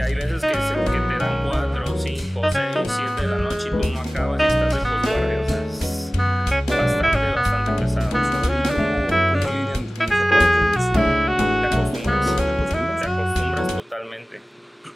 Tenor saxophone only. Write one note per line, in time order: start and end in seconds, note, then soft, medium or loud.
0.43 0.56 D#4 medium
0.54 0.77 C#4 medium
0.75 0.89 D#4 medium
0.87 1.19 B3 medium
1.20 1.53 C#4 medium
1.52 1.61 D#4 medium
1.60 1.75 C#4 medium
1.74 1.84 B3 medium
1.82 1.87 C#4 medium
2.43 2.48 D#4 medium
2.54 2.73 C#4 medium
2.75 2.80 D#4 medium
2.88 3.23 B3 medium
3.21 3.86 G#3 medium
4.39 4.74 D#4 medium
4.73 4.84 C#4 medium
4.85 5.03 B3 medium
5.06 5.79 A3 medium
6.19 6.47 B3 medium
6.51 6.60 C#4 medium
6.71 7.00 D4 medium
7.03 7.17 E4 loud
7.15 7.35 C#4 medium
7.36 7.77 B3 medium
8.15 8.50 B3 medium
8.48 8.71 C#4 medium
8.70 9.11 D4 medium
9.11 9.36 E4 medium
9.34 9.47 D4 medium
9.46 9.77 C#4 medium
10.00 10.05 E4 medium
10.11 10.29 G#4 medium
10.31 10.78 G#4 loud
10.76 10.99 F#4 medium
10.98 11.30 E4 loud
11.28 11.93 F#4 loud
12.07 12.40 B3 medium
12.39 12.76 C#4 medium
12.74 13.08 E4 medium
13.06 13.80 F#4 medium